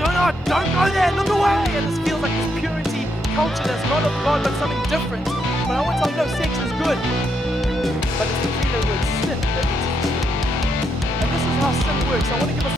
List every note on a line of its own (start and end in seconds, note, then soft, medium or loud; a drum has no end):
0.05 0.21 E1 medium
0.05 0.21 E2 medium
0.05 0.22 B2 medium
0.05 0.22 E3 loud
0.05 kick loud
0.05 crash medium
0.27 0.41 E1 medium
0.46 0.61 E1 medium
0.46 0.59 G5 loud
0.46 snare loud
0.46 crash medium
0.61 0.73 E5 medium
0.65 0.81 E1 medium
0.65 0.81 E2 medium
0.65 0.82 B2 medium
0.65 0.82 E3 medium
0.73 0.86 B4 medium
0.86 1.01 E1 medium
0.86 0.98 G4 medium
0.86 crash medium
1.00 1.12 G4 loud
1.05 1.20 E1 medium
1.14 1.26 G4 medium
1.25 1.40 E1 medium
1.25 1.39 E4 medium
1.25 snare loud
1.25 crash medium
1.40 2.56 E4 medium
1.46 1.60 E1 medium
1.65 1.81 A1 medium
1.65 1.81 A2 medium
1.65 1.82 E3 medium
1.65 1.82 A3 loud
1.65 kick loud
1.65 crash medium
1.85 2.00 A1 medium
2.05 2.20 A1 medium
2.05 snare loud
2.05 crash medium
2.25 2.40 A1 medium
2.25 2.41 A2 medium
2.25 2.42 E3 medium
2.25 2.42 A3 medium
2.45 2.60 A1 medium
2.45 crash medium
2.65 2.80 A1 medium
2.84 3.00 A2 medium
2.84 snare loud
2.84 crash medium
3.05 3.20 A1 medium
3.24 3.40 A1 medium
3.24 3.41 A2 medium
3.24 3.41 E3 loud
3.24 3.42 A3 medium
3.24 kick loud
3.24 crash medium
3.45 3.60 A1 medium
3.45 3.65 C#5 medium
3.45 3.65 E5 loud
3.64 3.79 A1 loud
3.64 3.84 C#5 medium
3.64 3.85 E5 medium
3.64 snare medium
3.64 crash medium
3.84 3.99 A1 medium
3.84 4.01 A2 medium
3.84 4.01 E3 loud
3.84 4.01 A3 loud
3.84 4.04 G4 medium
3.84 4.05 B4 medium
4.04 4.19 A1 loud
4.04 4.24 G4 medium
4.04 4.25 B4 medium
4.04 crash medium
4.25 4.39 A1 medium
4.25 4.44 C#4 medium
4.25 4.44 A4 loud
4.44 4.59 A1 medium
4.44 4.64 C#4 medium
4.44 4.65 A4 loud
4.44 snare loud
4.44 crash medium
4.64 4.79 A1 medium
4.64 5.04 B4 loud
4.84 4.99 B1 loud
4.84 5.01 B2 loud
4.84 5.01 F#3 loud
4.84 5.01 B3 loud
4.84 kick loud
4.84 crash medium
5.05 5.19 B1 medium
5.25 5.40 B1 loud
5.25 5.39 D6 loud
5.25 snare medium
5.25 crash medium
5.40 5.52 B5 medium
5.44 5.59 B1 medium
5.44 5.60 B2 medium
5.44 5.61 F#3 medium
5.44 5.61 B3 loud
5.53 5.66 A5 medium
5.64 5.79 B1 loud
5.64 5.78 G5 loud
5.64 crash medium
5.80 5.92 A5 loud
5.85 5.99 B1 loud
5.93 6.05 G5 loud
6.04 6.19 B2 loud
6.04 6.20 D5 medium
6.04 snare loud
6.04 crash medium
6.20 6.32 B4 medium
6.24 6.39 B1 medium
6.34 6.45 D5 medium
6.43 6.59 B1 loud
6.43 6.60 B2 loud
6.43 6.61 F#3 medium
6.43 6.61 B3 loud
6.43 6.58 B4 loud
6.43 kick loud
6.43 crash medium
6.59 6.71 A#4 medium
6.65 6.79 B1 medium
6.72 6.84 A4 loud
6.84 6.98 B1 loud
6.84 6.97 G4 loud
6.84 snare loud
6.84 crash medium
6.97 7.10 A4 loud
7.04 7.19 B1 medium
7.04 7.20 B2 loud
7.04 7.21 F#3 loud
7.04 7.21 B3 loud
7.12 7.88 B4 loud
7.24 7.38 B1 loud
7.24 crash medium
7.44 7.59 B1 medium
7.64 7.78 B1 loud
7.64 kick medium
7.83 7.98 D#2 medium
7.83 snare medium
8.02 8.59 E1 medium
8.02 8.62 E2 loud
8.02 8.63 B2 loud
8.02 8.63 E3 loud
8.02 kick loud
8.02 crash loud
8.02 crash medium
8.43 snare loud
8.43 crash medium
8.63 8.82 G1 loud
8.63 8.82 G2 medium
8.63 8.83 D3 loud
8.63 8.83 G3 loud
8.63 kick loud
8.82 9.01 E1 loud
8.82 9.02 E2 loud
8.82 9.03 B2 loud
8.82 9.03 E3 loud
8.82 kick loud
8.82 crash medium
9.03 9.21 D2 medium
9.03 9.22 D3 loud
9.03 9.23 A3 loud
9.03 9.23 D4 loud
9.03 kick loud
9.22 9.42 E1 medium
9.22 9.39 E2 medium
9.22 9.40 B2 medium
9.22 snare loud
9.22 crash medium
9.43 9.61 A1 medium
9.43 9.62 A2 loud
9.43 9.63 E3 loud
9.43 9.63 A3 loud
9.43 kick loud
9.63 10.19 E1 loud
9.63 10.22 E2 loud
9.63 10.22 B2 loud
9.63 10.22 E3 loud
9.63 kick loud
9.63 crash medium
10.03 snare loud
10.03 crash medium
10.23 10.41 G1 loud
10.23 10.42 G2 loud
10.23 10.42 D3 medium
10.23 10.42 G3 loud
10.23 kick loud
10.43 10.61 E1 medium
10.43 10.62 E2 loud
10.43 10.62 B2 loud
10.43 10.63 E3 loud
10.43 kick loud
10.43 crash medium
10.62 10.81 D2 loud
10.62 10.81 D3 loud
10.62 10.82 A3 loud
10.62 10.82 D4 loud
10.62 kick loud
10.82 11.01 E1 medium
10.82 10.98 E2 medium
10.82 10.99 B2 medium
10.82 snare loud
10.82 crash medium
11.02 11.21 A1 loud
11.02 11.21 A2 loud
11.02 11.22 E3 loud
11.02 11.22 A3 loud
11.02 kick loud
11.21 11.77 E1 loud
11.21 11.81 E2 loud
11.21 11.82 B2 loud
11.21 11.82 E3 loud
11.21 kick loud
11.21 crash medium
11.61 snare loud
11.61 crash medium
11.81 12.00 G1 loud
11.81 12.01 G2 medium
11.81 12.01 D3 loud
11.81 12.01 G3 loud
11.81 kick loud
12.01 12.20 E1 medium
12.01 12.21 E2 loud
12.01 12.21 B2 loud
12.01 12.21 E3 loud
12.01 kick loud
12.01 crash medium
12.21 12.39 D2 loud
12.21 12.40 D3 loud
12.21 12.41 A3 loud
12.21 12.41 D4 loud
12.21 kick loud
12.40 12.59 E1 medium
12.40 12.57 E2 medium
12.40 12.57 B2 medium
12.40 snare loud
12.40 crash medium
12.61 12.76 A1 loud
12.61 12.76 A2 loud
12.61 12.76 E3 loud
12.61 12.76 A3 loud
12.61 kick loud